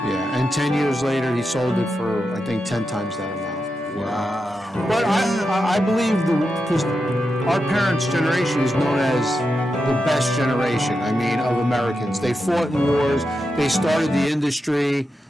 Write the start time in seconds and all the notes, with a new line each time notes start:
Already playing: D3 D4 F#4 D5 A5
0.04 D4
0.37 C#4
0.67 E3 B3 G4 B4 G5
1.03 E5
1.37 D5
1.66 F#3 A3 F#4 A4 C#5
1.71 F#3
2.04 B4
2.38 C#5
2.68 D3 A3 F#4 A4 D5
2.73 F#4
4.74 E3 G3 G4 B4, frame drum
4.93 D5
5.08 G3 C#5
5.41 E3 F#3 D5
5.59 F#5
5.74 E3 G3 B3 E4 G4 E5, frame drum
6.08 E3 F#3 D5
6.42 E3 C#5
6.74 D3 F#3 B4, frame drum
7.08 B2
7.41 C#3 A4
7.59 C#5
7.74 B2 A3 D5 F#5, frame drum
8.07 C#3
8.25 C#5
8.40 D3 B4
8.57 D5
8.73 E3 A4 C#5, frame drum
9.06 D3 D5
9.24 F#5
9.40 B2 E5
9.58 F#5
9.72 C#3 G3 B3 E4 G4 E5, frame drum
10.07 B2
10.25 D5
10.39 C#3 E5
10.57 G5
10.72 D3 A3 F#4 F#5, frame drum
11.06 C#3
11.40 B2
11.73 A2 A3 D4 A4, frame drum
12.07 G2
12.40 F#2
12.74 E2 A3 E4 C#5, frame drum
13.07 E2 D5
13.25 F#5
13.40 E2 E5
13.58 G5
13.73 G2 A3 D4 A4 F#5, frame drum
13.91 D5
14.07 F#2 E5